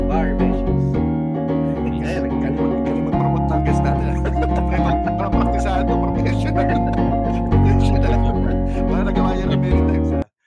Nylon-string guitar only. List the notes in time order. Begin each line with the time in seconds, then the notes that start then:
Already playing: C#4 F#4
0.00 A#3
0.11 F#3 A#3 C#4 F#4
0.38 F#2 C#3 F#3 A#3 C#4 F#4
0.52 F#3 A#3 C#4 F#4
0.65 F#3 A#3 C#4 F#4
0.93 D#3 A#3 C#4 F#4
1.34 A#3 C#4 F#4
1.48 D#3 A#3 C#4 F#4
1.75 D#3 A#3 C#4 F#4
2.16 A#3 C#4 F#4
2.30 D#3 A#3 C#4 F#4
2.57 D#3 A#3 C#4 F#4
2.71 A#3 C#4 F#4
2.85 D#3 A#3 C#4 F#4
3.12 C#3 F3 G#3 D#4 F4
3.53 G#3 D#4 F4
3.67 C#3 F3 G#3 D#4 F4
3.94 F3 G#3 D#4 F4
4.35 G#3 D#4 F4
4.49 F3 G#3 D#4 F4
4.77 C#3 F3 G#3 D#4 F4
4.90 G#3 D#4 F4
5.04 F3 G#3 D#4 F4
5.32 A#2 F3 A#3 C#4 F4
5.46 A#3 C#4 F4
5.73 A#3 C#4 F4
5.87 A#2 F3 A#3 C#4 F4
6.15 F3 A#3 C#4 F4
6.55 A#3 C#4 F4
6.69 F3 A#3 C#4 F4
6.97 A#2 F3 A#3 C#4 F4
7.11 A#3 C#4 F4
7.24 F3 A#3 C#4 F4
7.51 F#2 C#3 F#3 A#3 C#4 F#4
7.93 F#3 A#3 C#4 F#4
8.06 F#2 C#3 F#3 A#3 C#4 F#4
8.34 F#3 A#3 C#4 F#4
8.47 F#3 A#3 C#4 F#4
8.74 F#3 A#3 C#4 F#4
8.87 F#3 A#3 C#4 F#4
9.15 F#2 C#3 F#3 A#3 C#4 F#4
9.28 F#3 A#3 C#4 F#4
9.42 F#3 A#3 C#4 F#4
9.70 D#3 A#3 C#4 F#4
10.11 A#3 C#4 F#4